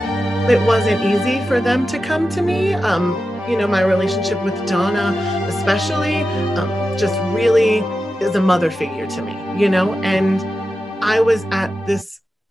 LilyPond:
<<
  \new Staff \with { instrumentName = "Violin section" } { \time 3/4 \key g \minor \tempo 4 = 62 g''2 r4 | c''8 d''4. f''4 | ees''4 d''4 c''4 | g'2. | }
  \new Staff \with { instrumentName = "Cello section" } { \time 3/4 \key g \minor bes'4 g'8 f'8 g'8 a'8 | g,2.~ | g,2~ g,8. r16 | g,2. | }
  \new Staff \with { instrumentName = "Viola section" } { \time 3/4 \key g \minor <bes d'>8 <bes d'>4 <bes d'>4 <bes d'>8 | r4 g'8 f'4. | ees'8 f'8 g'8 f'8 ees'8 r8 | bes2. | }
  \new Staff \with { instrumentName = "Violin section" } { \time 3/4 \key g \minor << { d''2 r4 | g'2.~ | g'2~ g'8. r16 | <d' g'>2. | } \\ { r2. | g16 bes16 g16 bes16 g16 bes16 g16 bes16 g16 bes16 g16 bes16 | g16 c'16 g16 c'16 g16 c'16 g16 c'16 g16 c'16 g16 c'16 | r2. | } >> }
  \new Staff \with { instrumentName = "Double bass section" } { \clef bass \time 3/4 \key g \minor g,4 g,4 g,4 | r2. | r2. | r2. | }
>>